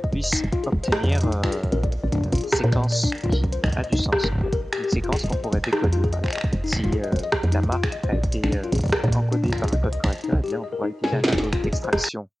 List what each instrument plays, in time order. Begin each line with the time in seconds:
0.04 tine electric piano D#5, kick, closed hi-hat
0.12 fm bass F1, closed hi-hat
0.24 tine electric piano D#5, closed hi-hat
0.32 tine electric piano D#4, finger snap, kick, closed hi-hat
0.44 fm bass F1, closed hi-hat
0.52 tine electric piano F4, kick, closed hi-hat
0.64 tine electric piano G#4, closed hi-hat
0.73 fm bass F1, kick
0.84 tine electric piano C5, closed hi-hat
0.88 kick
0.92 tine electric piano D#5, finger snap, cross-stick, closed hi-hat
1.04 fm bass F2, closed hi-hat
1.06 closed hi-hat
1.10 tine electric piano D#5, closed hi-hat
1.13 closed hi-hat
1.15 closed hi-hat
1.18 closed hi-hat
1.21 tine electric piano D#4, kick, closed hi-hat
1.24 closed hi-hat
1.33 closed hi-hat
1.44 tine electric piano F4, finger snap, kick, closed hi-hat
1.52 tine electric piano G#4, closed hi-hat
1.64 kick, closed hi-hat
1.72 fm bass A#1, tine electric piano A#4, closed hi-hat
1.84 tine electric piano D5, kick, closed hi-hat
1.92 closed hi-hat
2.04 fm bass A#1, tine electric piano D5
2.12 tine electric piano D4, kick, closed hi-hat
2.15 kick
2.18 kick
2.21 kick, closed hi-hat
2.24 kick
2.26 kick
2.28 kick
2.30 tine electric piano F4, kick, closed hi-hat
2.33 fm bass A#1, kick, closed hi-hat
2.38 closed hi-hat
2.41 tine electric piano G#4, closed hi-hat
2.44 closed hi-hat
2.52 finger snap, kick, cross-stick, closed hi-hat
2.64 fm bass A#2, tine electric piano A#4, closed hi-hat
2.73 tine electric piano D5, kick, closed hi-hat
2.84 closed hi-hat
2.92 tine electric piano D5, closed hi-hat
3.04 tine electric piano D4, kick, closed hi-hat
3.06 closed hi-hat
3.08 closed hi-hat
3.10 finger snap, closed hi-hat
3.12 closed hi-hat
3.15 closed hi-hat
3.18 closed hi-hat
3.21 tine electric piano F4, kick, closed hi-hat
3.24 kick, closed hi-hat
3.30 fm bass C2, tine electric piano A#4, kick, closed hi-hat
3.44 kick, closed hi-hat
3.52 tine electric piano C5, closed hi-hat
3.64 fm bass C2, tine electric piano D#5, finger snap, kick, closed hi-hat
3.66 kick, closed hi-hat
3.70 closed hi-hat
3.73 kick, closed hi-hat
3.78 kick
3.84 tine electric piano D#5, closed hi-hat
3.93 fm bass C2, tine electric piano D#4, kick, closed hi-hat
3.99 kick
4.04 kick, closed hi-hat
4.12 tine electric piano G4, kick, cross-stick
4.24 fm bass G1, tine electric piano A#4, finger snap, closed hi-hat
4.33 kick
4.35 kick
4.38 kick
4.41 tine electric piano G4, kick
4.53 tine electric piano A#4, kick, closed hi-hat
4.73 tine electric piano G4, finger snap, closed hi-hat
4.84 tine electric piano G4, closed hi-hat
4.92 fm bass F1, kick, closed hi-hat
5.04 tine electric piano F4, closed hi-hat
5.12 tine electric piano G#4, finger snap, kick, closed hi-hat
5.16 closed hi-hat
5.19 closed hi-hat
5.24 fm bass F1, tine electric piano D#5, closed hi-hat
5.26 closed hi-hat
5.30 closed hi-hat
5.32 tine electric piano C5, kick, closed hi-hat
5.44 tine electric piano D#5, closed hi-hat
5.52 fm bass F1, kick, closed hi-hat
5.64 finger snap, closed hi-hat
5.72 tine electric piano D#4, cross-stick, closed hi-hat
5.84 fm bass F2, kick, closed hi-hat
5.92 tine electric piano F4, closed hi-hat
6.04 tine electric piano G#4, kick, closed hi-hat
6.12 tine electric piano D#5, closed hi-hat
6.24 tine electric piano C5, finger snap, kick, closed hi-hat
6.26 finger snap
6.28 finger snap
6.30 finger snap
6.32 tine electric piano D#5, finger snap, closed hi-hat
6.35 finger snap
6.38 finger snap
6.41 finger snap, kick, closed hi-hat
6.52 fm bass F1, closed hi-hat
6.64 tine electric piano D#4, closed hi-hat
6.66 closed hi-hat
6.68 closed hi-hat
6.70 finger snap, closed hi-hat
6.72 kick, closed hi-hat
6.76 kick
6.79 kick
6.84 fm bass F1, tine electric piano F4, kick, closed hi-hat
6.86 kick
6.90 tine electric piano G#4, kick, closed hi-hat
6.92 kick
7.04 tine electric piano D#5, closed hi-hat
7.12 fm bass F1, tine electric piano C5, kick, closed hi-hat
7.16 closed hi-hat
7.19 closed hi-hat
7.24 tine electric piano D#5, closed hi-hat
7.32 finger snap, kick, cross-stick, closed hi-hat
7.44 fm bass F2, closed hi-hat
7.52 tine electric piano D#4, closed hi-hat
7.64 kick, closed hi-hat
7.72 tine electric piano F4, closed hi-hat
7.84 tine electric piano G#4, finger snap, kick, closed hi-hat
7.92 tine electric piano D#5, closed hi-hat
8.04 tine electric piano C5, kick, closed hi-hat
8.12 fm bass A#1, tine electric piano D5
8.24 kick, closed hi-hat
8.33 closed hi-hat
8.44 fm bass A#1, tine electric piano D4, finger snap, closed hi-hat
8.53 kick, closed hi-hat
8.64 tine electric piano F4, closed hi-hat
8.72 fm bass A#1, tine electric piano G#4, kick, closed hi-hat
8.75 kick, closed hi-hat
8.78 kick, closed hi-hat
8.81 closed hi-hat
8.84 tine electric piano D5, kick, closed hi-hat
8.86 kick, closed hi-hat
8.88 kick, closed hi-hat
8.90 finger snap, kick, cross-stick, closed hi-hat
8.93 tine electric piano A#4, closed hi-hat
8.96 closed hi-hat
8.99 closed hi-hat
9.04 fm bass A#2, tine electric piano D5, closed hi-hat
9.08 kick
9.13 closed hi-hat
9.33 tine electric piano D4, closed hi-hat
9.44 kick, closed hi-hat
9.46 kick, closed hi-hat
9.48 kick, closed hi-hat
9.50 tine electric piano F4, finger snap, kick, closed hi-hat
9.53 closed hi-hat
9.55 kick, closed hi-hat
9.58 kick, closed hi-hat
9.61 tine electric piano G#4, kick, closed hi-hat
9.64 closed hi-hat
9.68 closed hi-hat
9.72 fm bass C2, tine electric piano D#5, closed hi-hat
9.84 tine electric piano C5, kick
9.93 tine electric piano D#5, closed hi-hat
10.04 fm bass C2, finger snap, kick, closed hi-hat
10.06 closed hi-hat
10.08 closed hi-hat
10.10 closed hi-hat
10.13 closed hi-hat
10.15 closed hi-hat
10.18 closed hi-hat
10.21 closed hi-hat
10.24 tine electric piano D#4, closed hi-hat
10.32 fm bass C2, kick
10.44 tine electric piano G4, closed hi-hat
10.46 closed hi-hat
10.48 closed hi-hat
10.50 tine electric piano G#4, closed hi-hat
10.64 tine electric piano D#5
10.73 tine electric piano A#4
10.84 tine electric piano D#4
11.04 tine electric piano G#5, snare
11.12 tine electric piano G#4, mid tom
11.24 snare
11.28 snare
11.32 fm bass F1, tine electric piano D#4, kick, snare, closed hi-hat
11.38 snare
11.44 closed hi-hat
11.53 tine electric piano F4, finger snap, kick, closed hi-hat
11.64 fm bass F1, tine electric piano G#4, closed hi-hat
11.72 tine electric piano D#5, kick, closed hi-hat
11.84 tine electric piano C5, closed hi-hat
11.92 fm bass F1, tine electric piano D#5, kick, cross-stick, closed hi-hat
12.04 finger snap, closed hi-hat